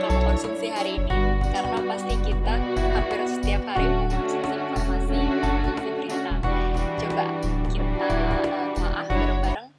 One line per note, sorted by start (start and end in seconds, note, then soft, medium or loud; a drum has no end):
0.00 0.70 F#3 loud
0.00 0.70 D4 loud
0.00 0.71 E4 loud
0.00 0.71 C#5 loud
0.09 0.36 B1 medium
0.09 0.39 A4 medium
0.09 cajon bass loud
0.09 tambourine medium
0.31 cajon bass loud
0.44 cajon slap loud
0.75 1.07 F#3 medium
0.75 1.07 D4 medium
0.75 1.08 E4 medium
0.75 1.08 C#5 medium
0.75 cajon slap soft
0.75 tambourine medium
0.97 1.07 F#1 medium
1.10 1.52 G1 loud
1.10 1.41 G2 loud
1.10 1.42 G3 medium
1.10 1.42 B3 medium
1.10 2.73 F#4 loud
1.10 1.42 F#4 loud
1.10 cajon bass loud
1.41 2.37 G2 loud
1.41 2.37 G3 medium
1.41 2.37 B3 medium
1.41 2.38 F#4 loud
1.41 cajon bass loud
1.41 tambourine soft
1.65 cajon bass loud
1.77 cajon slap loud
2.09 2.62 F#1 loud
2.09 tambourine medium
2.31 cajon bass loud
2.42 3.68 B2 loud
2.42 3.68 G3 loud
2.42 3.69 B3 medium
2.42 3.69 F#4 loud
2.42 cajon slap medium
2.76 3.03 F#1 medium
2.76 3.27 E4 medium
2.76 cajon bass loud
2.76 cajon slap soft
2.76 tambourine medium
2.97 cajon bass loud
3.11 cajon slap loud
3.43 3.59 G1 loud
3.43 tambourine medium
3.76 4.19 D1 loud
3.76 4.07 D3 loud
3.76 4.08 A3 medium
3.76 4.08 C#4 medium
3.76 5.39 F#4 loud
3.76 4.08 F#4 loud
3.76 cajon bass loud
4.10 5.04 D3 loud
4.10 5.04 A3 loud
4.10 5.05 C#4 loud
4.10 5.05 F#4 loud
4.10 tambourine soft
4.44 cajon slap loud
4.76 5.28 E1 medium
4.76 cajon bass medium
4.76 cajon slap soft
4.76 tambourine medium
5.08 6.03 D3 loud
5.08 6.03 A3 loud
5.08 6.03 C#4 loud
5.08 6.04 F#4 loud
5.08 cajon slap medium
5.43 5.69 F#1 medium
5.43 5.73 A4 medium
5.43 cajon bass loud
5.43 tambourine medium
5.64 cajon bass loud
5.77 cajon slap loud
6.09 6.41 D3 medium
6.09 6.41 A3 medium
6.09 6.41 C#4 medium
6.09 6.42 F#4 loud
6.09 cajon slap soft
6.09 tambourine medium
6.30 6.40 D#1 loud
6.42 6.85 E1 loud
6.42 6.74 E3 medium
6.42 6.75 G3 loud
6.42 6.74 D4 medium
6.42 6.74 F#4 loud
6.42 8.06 F#4 loud
6.42 cajon bass loud
6.75 7.70 E3 loud
6.75 7.71 G3 loud
6.75 7.70 D4 medium
6.75 7.71 F#4 loud
6.75 cajon bass loud
6.75 tambourine medium
6.98 cajon bass loud
7.10 cajon slap loud
7.43 7.95 D1 loud
7.43 tambourine medium
7.65 cajon bass loud
7.76 9.01 E3 loud
7.76 9.02 G3 loud
7.76 9.02 D4 loud
7.76 9.02 F#4 loud
7.76 cajon slap medium
8.09 8.36 D1 loud
8.09 8.60 E4 medium
8.09 cajon bass loud
8.09 cajon slap soft
8.09 tambourine medium
8.31 cajon bass loud
8.44 cajon slap loud
8.76 8.93 E1 loud
8.76 tambourine medium
9.10 9.52 F#1 loud
9.10 9.41 F#3 loud
9.10 9.41 D4 medium
9.10 9.42 E4 medium
9.10 9.55 F#4 loud
9.10 9.42 C#5 loud
9.10 cajon bass loud
9.43 9.55 F#3 loud
9.43 9.55 D4 medium
9.43 9.55 E4 medium
9.43 9.55 C#5 loud
9.43 cajon slap soft
9.43 tambourine medium